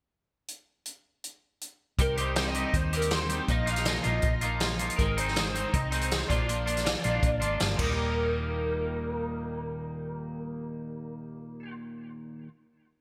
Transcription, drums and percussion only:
0.48 closed hi-hat
0.85 closed hi-hat
1.24 closed hi-hat
1.61 closed hi-hat
1.99 kick, closed hi-hat
2.17 closed hi-hat
2.36 snare, closed hi-hat
2.54 closed hi-hat
2.74 kick, closed hi-hat
2.93 closed hi-hat
3.02 closed hi-hat
3.10 snare, closed hi-hat
3.29 closed hi-hat
3.48 kick, closed hi-hat
3.67 closed hi-hat
3.76 snare, closed hi-hat
3.85 snare, closed hi-hat
4.04 closed hi-hat
4.22 kick, closed hi-hat
4.41 closed hi-hat
4.60 snare, closed hi-hat
4.79 closed hi-hat
4.90 closed hi-hat
4.99 kick, closed hi-hat
5.18 closed hi-hat
5.28 snare
5.36 snare, closed hi-hat
5.55 closed hi-hat
5.74 kick, closed hi-hat
5.92 closed hi-hat
6.01 closed hi-hat
6.11 snare, closed hi-hat
6.30 kick, closed hi-hat
6.49 closed hi-hat
6.67 closed hi-hat
6.77 snare, closed hi-hat
6.86 snare, closed hi-hat
7.04 closed hi-hat
7.23 kick, closed hi-hat
7.41 closed hi-hat
7.60 snare, closed hi-hat
7.79 kick, crash

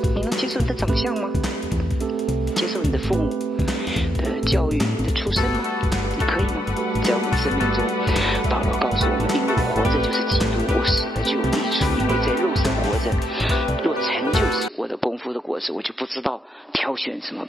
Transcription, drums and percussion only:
0.04 kick, closed hi-hat
0.23 closed hi-hat
0.32 snare, clap, closed hi-hat
0.51 closed hi-hat
0.60 kick, closed hi-hat
0.79 closed hi-hat
0.88 kick, closed hi-hat
1.06 closed hi-hat
1.16 closed hi-hat
1.35 kick, closed hi-hat
1.44 snare, clap, closed hi-hat
1.63 closed hi-hat
1.72 kick, closed hi-hat
1.91 kick, closed hi-hat
2.00 closed hi-hat
2.19 closed hi-hat
2.29 closed hi-hat
2.47 closed hi-hat
2.56 snare, clap, closed hi-hat
2.75 closed hi-hat
2.84 kick, closed hi-hat
3.03 closed hi-hat
3.13 closed hi-hat
3.31 closed hi-hat
3.41 closed hi-hat
3.59 kick, closed hi-hat
3.68 snare, clap, closed hi-hat
3.87 snare, closed hi-hat
3.96 kick, closed hi-hat
4.15 kick, closed hi-hat
4.25 closed hi-hat
4.43 closed hi-hat
4.52 kick, closed hi-hat
4.71 closed hi-hat
4.80 snare, clap, closed hi-hat
4.99 closed hi-hat
5.08 kick, closed hi-hat
5.27 closed hi-hat
5.36 kick, closed hi-hat, crash
5.55 closed hi-hat
5.64 closed hi-hat
5.83 kick, closed hi-hat
5.92 snare, clap, closed hi-hat
6.11 closed hi-hat
6.20 kick, closed hi-hat
6.39 kick, closed hi-hat
6.49 closed hi-hat
6.67 closed hi-hat
6.77 closed hi-hat
6.95 closed hi-hat
7.05 snare, clap, closed hi-hat
7.24 closed hi-hat
7.32 kick, open hi-hat
7.51 closed hi-hat
7.61 closed hi-hat
7.79 closed hi-hat
7.89 closed hi-hat
8.07 kick, closed hi-hat
8.16 snare, clap, closed hi-hat
8.35 closed hi-hat
8.44 kick, closed hi-hat
8.63 kick, closed hi-hat
8.73 closed hi-hat
8.91 closed hi-hat
9.01 kick, closed hi-hat
9.20 closed hi-hat
9.29 snare, clap, closed hi-hat
9.48 closed hi-hat
9.57 kick, open hi-hat
9.76 closed hi-hat
9.85 kick, closed hi-hat
10.04 closed hi-hat
10.13 closed hi-hat
10.32 kick, closed hi-hat
10.41 snare, clap, closed hi-hat
10.60 closed hi-hat
10.69 kick, closed hi-hat
10.87 kick, closed hi-hat
10.97 closed hi-hat
11.16 closed hi-hat
11.25 closed hi-hat
11.44 closed hi-hat
11.53 snare, clap, closed hi-hat
11.72 closed hi-hat
11.81 kick, open hi-hat
12.00 closed hi-hat
12.09 closed hi-hat
12.28 closed hi-hat
12.37 closed hi-hat
12.56 kick, closed hi-hat
12.65 snare, clap, closed hi-hat
12.84 snare, closed hi-hat
12.93 kick, open hi-hat
13.12 kick, closed hi-hat
13.22 closed hi-hat
13.40 closed hi-hat
13.49 kick, closed hi-hat
13.68 closed hi-hat
14.33 kick, closed hi-hat, crash, tambourine
14.52 closed hi-hat
14.61 closed hi-hat, tambourine

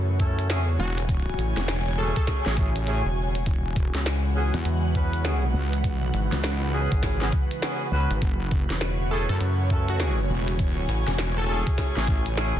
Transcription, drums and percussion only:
0.20 kick, closed hi-hat
0.39 closed hi-hat
0.50 snare, closed hi-hat
0.98 closed hi-hat
1.09 kick, closed hi-hat
1.39 closed hi-hat
1.57 snare, closed hi-hat
1.68 snare, closed hi-hat
2.16 kick, closed hi-hat
2.27 kick, snare, closed hi-hat
2.46 snare
2.57 kick, closed hi-hat
2.76 closed hi-hat
2.87 closed hi-hat
3.35 closed hi-hat
3.46 kick, closed hi-hat
3.76 kick, closed hi-hat
3.95 snare, closed hi-hat
4.06 snare, closed hi-hat
4.54 closed hi-hat
4.65 closed hi-hat
4.95 kick, closed hi-hat
5.13 closed hi-hat
5.25 snare, closed hi-hat
5.73 closed hi-hat
5.84 kick, closed hi-hat
6.14 closed hi-hat
6.32 snare, closed hi-hat
6.44 snare, closed hi-hat
6.92 kick, closed hi-hat
7.03 kick, snare, closed hi-hat
7.21 snare
7.33 kick, closed hi-hat
7.51 closed hi-hat
7.62 snare, closed hi-hat
8.11 closed hi-hat
8.22 kick, closed hi-hat
8.51 kick, closed hi-hat
8.70 snare, closed hi-hat
8.81 snare, closed hi-hat
9.29 closed hi-hat
9.41 closed hi-hat
9.70 kick, closed hi-hat
9.88 closed hi-hat
10.00 snare, closed hi-hat
10.48 closed hi-hat
10.59 kick, closed hi-hat
10.89 closed hi-hat
11.08 snare, closed hi-hat
11.18 snare, closed hi-hat
11.67 kick, closed hi-hat
11.78 kick, snare, closed hi-hat
11.97 snare
12.07 kick, closed hi-hat
12.26 closed hi-hat
12.38 snare, closed hi-hat

